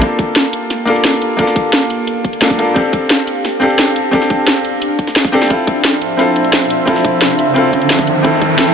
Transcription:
0.00 0.84 A#3 medium
0.00 2.73 A#3 medium
0.00 0.85 D4 medium
0.00 0.86 F4 medium
0.00 2.73 G4 medium
0.00 5.46 A4 medium
0.00 0.86 A4 medium
0.00 5.46 F5 medium
0.00 kick loud
0.00 closed hi-hat medium
0.19 kick loud
0.19 closed hi-hat medium
0.36 snare loud
0.36 closed hi-hat medium
0.53 closed hi-hat medium
0.70 snare soft
0.70 closed hi-hat medium
0.85 1.35 A#3 medium
0.85 1.36 D4 medium
0.85 1.37 F4 medium
0.85 1.38 A4 medium
0.85 closed hi-hat medium
0.96 closed hi-hat soft
1.05 snare loud
1.05 closed hi-hat loud
1.13 closed hi-hat soft
1.22 closed hi-hat medium
1.37 2.39 A#3 medium
1.37 2.39 D4 medium
1.37 2.40 F4 medium
1.37 2.41 A4 medium
1.37 kick loud
1.37 closed hi-hat medium
1.47 snare soft
1.56 kick loud
1.56 closed hi-hat medium
1.73 snare loud
1.73 closed hi-hat medium
1.90 closed hi-hat medium
2.07 closed hi-hat medium
2.25 kick medium
2.25 closed hi-hat medium
2.33 closed hi-hat soft
2.41 2.56 A#3 medium
2.41 2.57 D4 medium
2.41 2.57 F4 medium
2.41 2.57 A4 medium
2.41 snare loud
2.41 closed hi-hat medium
2.50 kick loud
2.50 closed hi-hat soft
2.58 2.73 A#3 medium
2.58 2.74 D4 medium
2.58 2.74 F4 medium
2.58 2.74 A4 medium
2.58 closed hi-hat medium
2.74 3.58 C4 medium
2.74 3.59 D4 medium
2.74 8.20 D4 medium
2.74 5.47 G4 medium
2.74 3.60 G4 medium
2.74 3.61 A4 medium
2.74 kick loud
2.74 closed hi-hat medium
2.93 kick loud
2.93 closed hi-hat medium
3.10 snare loud
3.10 closed hi-hat medium
3.27 closed hi-hat medium
3.45 snare soft
3.45 closed hi-hat medium
3.60 4.10 C4 medium
3.60 4.11 D4 medium
3.60 4.11 G4 medium
3.60 4.12 A4 loud
3.60 closed hi-hat medium
3.70 closed hi-hat soft
3.79 snare loud
3.79 closed hi-hat medium
3.87 closed hi-hat soft
3.96 closed hi-hat medium
4.11 5.13 C4 medium
4.11 5.14 D4 medium
4.11 5.14 G4 medium
4.11 5.15 A4 loud
4.11 kick loud
4.11 closed hi-hat medium
4.22 snare soft
4.22 closed hi-hat soft
4.30 kick loud
4.30 closed hi-hat medium
4.47 snare loud
4.47 closed hi-hat medium
4.65 closed hi-hat medium
4.82 closed hi-hat medium
4.99 kick medium
4.99 closed hi-hat medium
5.07 snare soft
5.07 closed hi-hat soft
5.16 snare loud
5.16 closed hi-hat medium
5.25 kick loud
5.25 closed hi-hat soft
5.32 5.47 C4 loud
5.32 5.48 D4 medium
5.32 5.48 G4 medium
5.32 5.49 A4 loud
5.32 closed hi-hat medium
5.42 snare medium
5.42 closed hi-hat soft
5.48 8.22 F3 medium
5.48 6.15 C4 medium
5.48 6.17 E4 medium
5.48 6.18 F4 medium
5.48 6.18 A4 medium
5.48 8.22 C5 medium
5.48 8.22 E5 medium
5.48 kick loud
5.48 closed hi-hat medium
5.48 riser medium
5.67 kick loud
5.67 closed hi-hat medium
5.84 snare loud
5.84 closed hi-hat medium
6.02 closed hi-hat medium
6.17 6.84 C4 medium
6.17 6.85 E4 medium
6.17 6.86 F4 medium
6.17 6.87 A4 medium
6.17 snare soft
6.17 closed hi-hat medium
6.36 closed hi-hat medium
6.45 closed hi-hat soft
6.53 snare loud
6.53 closed hi-hat medium
6.62 closed hi-hat soft
6.70 closed hi-hat medium
6.85 7.53 C4 medium
6.85 7.54 E4 medium
6.85 7.55 F4 medium
6.85 7.56 A4 medium
6.85 kick loud
6.85 closed hi-hat medium
6.96 snare soft
7.04 kick loud
7.04 closed hi-hat medium
7.22 snare loud
7.22 closed hi-hat medium
7.39 closed hi-hat medium
7.54 8.21 C4 medium
7.54 8.22 E4 medium
7.54 8.23 F4 medium
7.54 8.24 A4 medium
7.54 closed hi-hat medium
7.73 kick medium
7.73 closed hi-hat medium
7.82 closed hi-hat soft
7.90 snare loud
7.90 closed hi-hat medium
7.99 kick loud
7.99 closed hi-hat soft
8.07 closed hi-hat medium
8.23 8.55 C4 medium
8.23 8.73 C4 medium
8.23 8.57 E4 medium
8.23 8.73 A4 medium
8.23 8.58 A4 medium
8.23 8.73 G5 medium
8.23 kick loud
8.23 closed hi-hat medium
8.42 kick loud
8.42 closed hi-hat medium
8.57 8.73 C4 medium
8.57 8.73 E4 medium
8.57 8.73 A4 medium
8.57 snare loud
8.57 closed hi-hat medium

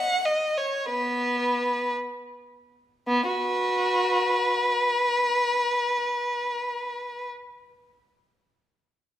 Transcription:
0.00 0.25 F#5 medium
0.25 0.57 D#5 medium
0.57 0.90 C#5 soft
0.89 1.90 B3 soft
0.89 1.92 B4 medium
3.07 3.29 B3 medium
3.28 4.71 F#4 soft
3.28 7.24 B4 medium

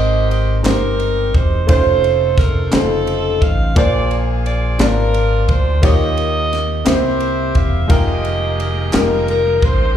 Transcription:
0.00 0.62 G#1 loud
0.00 0.61 G#2 medium
0.00 0.59 G#3 medium
0.00 0.59 C4 medium
0.00 0.60 D#4 medium
0.00 0.60 G4 medium
0.00 0.62 G4 medium
0.00 0.60 A#4 medium
0.00 0.62 C5 medium
0.00 0.27 D#5 loud
0.31 0.63 D#5 loud
0.31 ride soft
0.63 1.31 G1 medium
0.63 1.62 G#3 medium
0.63 1.62 C4 medium
0.63 1.63 D#4 medium
0.63 1.63 G4 medium
0.63 1.63 C5 medium
0.63 snare loud
0.63 clap medium
0.63 ride medium
0.67 1.66 D#4 medium
0.67 1.66 G4 medium
0.67 1.35 A#4 loud
1.00 ride soft
1.34 1.66 E1 medium
1.34 1.69 C5 medium
1.34 kick medium
1.34 ride soft
1.67 2.69 F1 loud
1.67 2.66 A3 medium
1.67 2.66 C#4 medium
1.67 2.66 D#4 medium
1.67 2.69 D#4 medium
1.67 2.67 F4 medium
1.67 2.70 A4 medium
1.67 2.67 C5 medium
1.67 2.35 C5 loud
1.67 kick loud
1.67 ride medium
2.04 ride soft
2.38 2.71 A#4 loud
2.38 kick loud
2.38 snare soft
2.38 ride soft
2.71 3.38 F1 medium
2.71 3.70 C#3 medium
2.71 2.78 G#3 medium
2.71 3.73 C4 medium
2.71 3.70 D#4 medium
2.71 3.73 D#4 medium
2.71 3.71 F4 medium
2.71 3.42 A4 medium
2.71 3.71 C5 medium
2.71 snare loud
2.71 clap medium
2.71 ride medium
2.77 3.73 A3 medium
3.07 ride medium
3.42 3.74 A1 medium
3.42 3.77 F5 loud
3.42 kick medium
3.42 ride soft
3.76 4.76 A#1 loud
3.76 4.76 A#2 medium
3.76 4.74 A#3 medium
3.76 4.74 D4 medium
3.76 4.74 F4 medium
3.76 4.77 F4 medium
3.76 4.75 G#4 medium
3.76 4.77 G#4 medium
3.76 4.75 C5 medium
3.76 4.16 D5 loud
3.76 kick loud
3.76 ride medium
4.11 ride soft
4.46 4.78 D5 medium
4.46 ride soft
4.79 5.45 G#1 loud
4.79 5.77 A#3 medium
4.79 5.77 D4 medium
4.79 5.77 F4 medium
4.79 5.78 G#4 medium
4.79 5.50 A#4 loud
4.79 5.78 D5 medium
4.79 snare loud
4.79 clap medium
4.79 ride medium
4.83 5.81 D4 medium
4.83 5.81 F4 medium
5.14 ride medium
5.48 5.81 D2 medium
5.48 5.84 C5 loud
5.48 kick loud
5.48 ride soft
5.82 6.83 D#2 loud
5.82 6.82 D#3 medium
5.82 6.80 A#3 medium
5.82 6.80 D#4 medium
5.82 6.81 F4 medium
5.82 6.81 G4 medium
5.82 6.84 G4 medium
5.82 6.84 A#4 medium
5.82 6.81 C#5 loud
5.82 6.88 D#5 loud
5.82 kick loud
5.82 ride medium
6.17 ride soft
6.53 snare soft
6.53 ride soft
6.84 7.52 C2 loud
6.84 7.86 C3 medium
6.84 7.83 A#3 medium
6.84 7.83 C4 medium
6.84 7.84 E4 medium
6.84 7.84 G4 medium
6.84 7.87 G4 medium
6.84 7.84 C5 medium
6.84 7.56 C5 loud
6.84 7.86 E5 medium
6.84 snare loud
6.84 clap medium
6.84 ride medium
7.20 ride medium
7.55 7.87 E1 medium
7.55 7.91 F5 medium
7.55 kick medium
7.55 ride soft
7.87 8.89 F1 loud
7.87 9.93 D#3 medium
7.87 9.93 G#3 medium
7.87 8.87 G#3 medium
7.87 9.97 A#3 medium
7.87 8.87 D#4 medium
7.87 8.87 F4 medium
7.87 8.90 G4 medium
7.87 8.88 A#4 loud
7.87 9.94 G5 medium
7.87 8.88 G5 medium
7.87 kick loud
7.87 ride medium
7.91 8.90 G#4 medium
7.91 8.60 D#5 loud
8.25 ride soft
8.60 8.92 D#5 medium
8.60 ride soft
8.92 9.59 F1 loud
8.92 8.99 G3 medium
8.92 9.90 D#4 medium
8.92 9.91 F4 medium
8.92 9.91 G4 medium
8.92 9.91 A#4 medium
8.92 9.28 A#4 medium
8.92 snare loud
8.92 clap medium
8.92 ride medium
8.98 9.94 G#3 medium
9.28 9.61 A#4 medium
9.28 ride soft
9.62 9.94 A1 medium
9.62 9.97 C5 loud
9.62 kick loud
9.62 ride soft

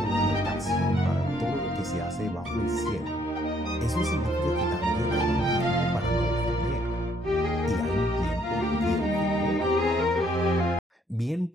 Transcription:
0.05 0.61 G1 medium
0.05 0.61 G2 medium
0.05 0.61 A#3 medium
0.05 0.61 D#4 medium
0.05 0.61 G4 medium
0.05 0.61 D#5 medium
0.05 0.35 A#5 medium
0.36 0.39 G5 medium
0.45 0.53 A5 medium
0.65 1.25 F#1 medium
0.65 1.25 F#2 medium
0.65 1.23 A#3 soft
0.65 1.23 E4 soft
0.65 1.23 A#4 soft
0.65 0.94 G#5 medium
0.96 1.05 F#5 medium
1.05 1.25 E5 medium
1.24 1.84 F1 soft
1.24 1.83 F2 soft
1.24 1.84 A#3 soft
1.24 1.55 D4 soft
1.24 1.84 F4 soft
1.24 1.84 A#4 soft
1.24 2.24 F5 medium
1.54 1.85 D#4 soft
1.84 2.25 F1 soft
1.84 2.24 F2 soft
1.84 2.13 C4 soft
1.84 2.25 F4 soft
1.84 2.25 C5 soft
2.16 2.26 A3 soft
2.26 2.34 A#3 soft
2.45 3.01 D2 soft
2.45 3.01 A#3 soft
2.45 3.01 F4 soft
2.45 3.01 A#4 soft
2.45 2.54 D6 medium
2.76 2.80 A#5 medium
2.85 2.93 C6 medium
3.05 4.82 D#2 soft
3.05 3.64 A#3 soft
3.05 3.64 D#4 soft
3.05 3.63 G4 soft
3.05 3.63 A#4 soft
3.05 3.13 A#5 medium
3.36 3.40 G5 medium
3.45 3.64 D#5 medium
3.64 4.22 G3 soft
3.64 4.22 D#4 soft
3.64 4.22 G4 soft
3.64 4.22 C5 soft
3.64 3.73 D#6 medium
3.95 4.04 C6 medium
4.05 4.13 D6 medium
4.23 4.81 F3 medium
4.23 4.81 F4 medium
4.23 4.81 A4 soft
4.23 4.80 C5 medium
4.23 4.52 C5 medium
4.54 4.63 G5 medium
4.63 4.82 A5 medium
4.81 5.40 D2 medium
4.81 5.40 F3 medium
4.81 5.40 F4 medium
4.81 5.39 A#4 medium
4.81 5.41 D5 medium
4.81 4.90 A#5 medium
5.11 5.21 G5 medium
5.21 5.40 A5 medium
5.40 6.01 F1 medium
5.40 6.02 F2 medium
5.40 6.00 F3 medium
5.40 6.00 F4 medium
5.40 6.01 A4 medium
5.40 6.01 D#5 medium
5.40 5.60 G5 medium
5.61 6.01 F5 medium
6.01 7.02 A#1 soft
6.01 7.02 A#2 medium
6.01 7.02 F3 soft
6.01 7.02 F4 soft
6.01 7.04 A#4 soft
6.01 7.02 D5 medium
6.01 6.62 D5 medium
7.24 7.80 D#2 medium
7.24 8.39 A#3 medium
7.24 7.43 G4 medium
7.24 7.80 D#5 soft
7.24 7.80 G5 medium
7.44 7.64 G#4 medium
7.63 7.84 A#4 medium
7.84 8.42 A#1 medium
7.84 8.23 G4 medium
7.84 8.42 D#5 soft
7.84 9.00 A#5 medium
8.23 8.31 D#4 medium
8.42 9.00 D2 medium
8.42 9.00 A#3 medium
8.42 8.61 F4 medium
8.42 9.00 F5 medium
8.62 8.82 G4 medium
8.82 9.01 F4 medium
9.01 9.58 D#2 medium
9.01 9.60 G3 medium
9.01 9.58 D#4 medium
9.01 9.58 G5 medium
9.01 9.59 A#5 medium
9.60 10.15 E2 medium
9.60 10.16 C4 medium
9.60 9.79 G4 loud
9.60 9.68 G5 medium
9.60 10.16 A#5 medium
9.79 9.99 G#4 medium
9.90 9.98 E5 medium
9.99 10.19 A#4 medium
10.19 10.79 F2 medium
10.19 10.79 C4 medium
10.19 10.59 G4 medium
10.19 10.79 D#5 medium
10.19 10.79 G#5 medium
10.60 10.79 F4 medium

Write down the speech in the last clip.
o una ocasión para todo lo que se hace bajo el cielo, eso significa que también hay un tiempo para no ofender. Y hay un tiempo de ofender. Bien